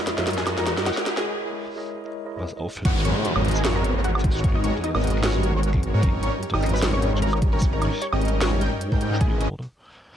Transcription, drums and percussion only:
0.07 snare medium
0.07 closed hi-hat medium
0.18 snare medium
0.27 snare loud
0.27 closed hi-hat medium
0.30 closed hi-hat medium
0.33 closed hi-hat medium
0.38 snare medium
0.47 snare loud
0.47 closed hi-hat medium
0.47 high woodblock medium
0.58 snare medium
0.67 snare loud
0.67 closed hi-hat medium
0.77 snare medium
0.86 snare medium
0.86 closed hi-hat medium
0.97 snare medium
1.06 snare loud
1.06 closed hi-hat medium
1.17 snare medium
2.85 kick loud
2.85 closed hi-hat medium
2.85 crash loud
3.05 closed hi-hat medium
3.25 closed hi-hat medium
3.36 high woodblock medium
3.45 closed hi-hat medium
3.48 closed hi-hat medium
3.51 closed hi-hat medium
3.65 snare loud
3.65 closed hi-hat medium
3.84 closed hi-hat medium
4.04 closed hi-hat medium
4.15 high woodblock medium
4.24 kick loud
4.24 closed hi-hat medium
4.44 kick loud
4.44 closed hi-hat medium
4.64 closed hi-hat medium
4.84 closed hi-hat medium
4.95 high woodblock medium
5.04 closed hi-hat soft
5.07 closed hi-hat medium
5.10 closed hi-hat medium
5.23 snare loud
5.23 closed hi-hat medium
5.43 closed hi-hat medium
5.63 closed hi-hat medium
5.74 kick medium
5.83 closed hi-hat medium
6.03 kick loud
6.03 closed hi-hat medium
6.23 closed hi-hat medium
6.43 closed hi-hat medium
6.54 high woodblock medium
6.63 closed hi-hat soft
6.66 closed hi-hat medium
6.69 closed hi-hat medium
6.82 snare loud
6.82 closed hi-hat medium
7.02 closed hi-hat medium
7.22 closed hi-hat medium
7.33 high woodblock medium
7.42 kick loud
7.42 closed hi-hat medium
7.62 kick loud
7.62 closed hi-hat medium
7.82 closed hi-hat medium
7.82 high woodblock medium
8.02 closed hi-hat medium
8.13 high woodblock medium
8.21 closed hi-hat soft
8.25 closed hi-hat medium
8.28 closed hi-hat medium
8.41 snare loud
8.41 closed hi-hat medium
8.61 closed hi-hat medium
8.81 closed hi-hat medium
8.92 kick medium
9.01 closed hi-hat medium
9.21 kick loud
9.21 closed hi-hat medium
9.41 closed hi-hat medium

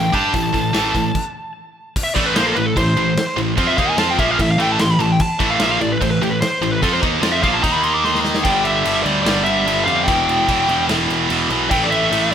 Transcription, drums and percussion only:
0.14 kick loud
0.14 open hi-hat soft
0.34 kick medium
0.34 open hi-hat medium
0.54 kick medium
0.54 open hi-hat medium
0.74 snare loud
0.74 open hi-hat medium
0.95 kick medium
0.95 open hi-hat medium
1.15 kick loud
1.15 crash loud
1.96 kick loud
1.96 crash loud
1.96 crash medium
2.16 kick loud
2.16 crash medium
2.36 snare loud
2.36 crash medium
2.56 crash medium
2.77 kick loud
2.77 crash medium
2.97 crash medium
3.17 snare loud
3.17 crash medium
3.38 crash medium
3.58 kick loud
3.58 crash medium
3.69 snare soft
3.78 kick loud
3.78 crash medium
3.98 snare loud
3.98 crash medium
4.19 kick loud
4.19 crash medium
4.39 kick loud
4.39 crash medium
4.60 crash medium
4.79 snare loud
4.79 crash medium
5.00 crash medium
5.20 kick loud
5.20 crash medium
5.40 kick loud
5.40 crash medium
5.60 snare loud
5.60 crash medium
5.81 crash medium
6.02 kick loud
6.02 crash medium
6.23 crash medium
6.42 snare loud
6.42 crash medium
6.63 crash medium
6.83 kick loud
6.83 crash medium
6.94 snare soft
7.03 kick loud
7.03 crash medium
7.23 snare loud
7.23 crash medium
7.44 kick loud
7.44 crash medium
7.64 kick loud
7.64 crash medium
7.84 crash medium
8.04 snare medium
8.15 snare medium
8.25 snare medium
8.34 snare loud
8.45 kick loud
8.45 crash medium
8.65 crash medium
8.85 snare soft
8.85 crash medium
9.06 crash medium
9.26 snare loud
9.26 crash medium
9.46 crash medium
9.68 crash medium
9.88 crash medium
10.08 kick loud
10.08 crash medium
10.29 crash medium
10.49 kick medium
10.49 crash medium
10.69 crash medium
10.89 snare loud
10.89 crash medium
11.10 crash medium
11.30 crash medium
11.50 crash medium
11.71 kick loud
11.71 crash medium
11.92 crash medium
12.12 snare soft
12.12 crash loud

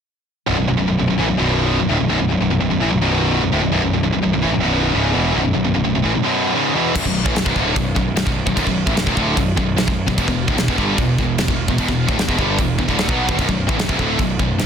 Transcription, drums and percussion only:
6.96 kick loud
6.96 crash loud
6.96 crash medium
7.05 kick medium
7.26 kick medium
7.36 snare loud
7.36 crash medium
7.46 kick loud
7.56 kick medium
7.76 kick medium
7.76 crash medium
7.96 kick medium
8.17 snare loud
8.17 crash medium
8.27 kick loud
8.47 kick medium
8.57 kick loud
8.57 crash medium
8.67 kick medium
8.87 kick medium
8.97 snare loud
8.97 crash medium
9.07 kick medium
9.17 kick medium
9.37 kick loud
9.37 crash medium
9.57 kick medium
9.78 snare loud
9.78 crash medium
9.88 kick loud
10.08 kick medium
10.18 kick loud
10.18 crash medium
10.28 kick medium
10.48 kick medium
10.58 snare loud
10.58 crash medium
10.68 kick loud
10.78 kick medium
10.98 kick medium
10.98 crash medium
11.18 kick medium
11.38 snare loud
11.38 crash medium
11.48 kick loud
11.68 kick loud
11.78 kick medium
11.78 crash medium
11.88 kick medium
12.09 kick loud
12.19 snare loud
12.19 crash medium
12.29 kick loud
12.39 kick medium
12.59 kick medium
12.59 crash medium
12.79 kick medium
12.89 kick medium
12.99 snare loud
12.99 crash medium
13.09 kick loud
13.29 kick loud
13.39 kick loud
13.39 crash medium
13.49 kick medium
13.69 kick loud
13.79 snare loud
13.79 crash medium
13.89 kick loud
13.99 kick medium
14.19 kick medium
14.19 crash medium
14.39 kick medium
14.59 snare loud
14.59 crash medium

